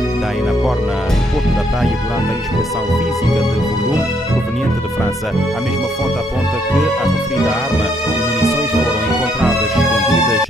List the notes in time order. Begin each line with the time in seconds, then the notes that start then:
Already playing: B1 B3 F#4 B4 D#5 D#6
0.32 B1 G#4 C#5 C#6
0.70 F#4 A4 B4 D#5 B5
1.08 E1 E2 G#4 G#5, concert bass drum, crash
1.45 E1 E2
1.81 E1 E2 B4
2.15 E1 E2 A4 A5
2.52 E1 E2 G#4 B4 B5
2.88 E1 E2
3.22 E1 E2 C#5 C#6
3.59 E1 E2 B4 B5
3.94 E1 E2 B4 E5 E6
4.29 E1 E2 C#5
4.63 E1 E2 B4
4.98 E1 E2
5.31 F#1 F#2 A4 C#5 C#6
5.66 F#1 F#2 G#4
6.00 F#1 F#2 A4
6.34 F#1 F#2 A4 C#5 A5
6.69 F#1 F#2 B4 B5
7.04 F#1 F#2 C#5 C#6
7.37 D#2 B4 D#5 D#6
7.72 D#2 A4
8.06 D#2 B4
8.41 D#2 A4
8.74 D#2 B4
9.07 D#2 F#5 F#6
9.26 D#5 D#6
9.41 E1 E2 C#5 E5 E6
9.76 E1 E2 G#5 G#6
10.10 E1 E2 A5 A6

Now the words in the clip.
da Enaporna, no Porto da Praia, durante a inspeção física de volume proveniente de França. A mesma fonte aponta que a referida arma e munições foram encontradas escondidas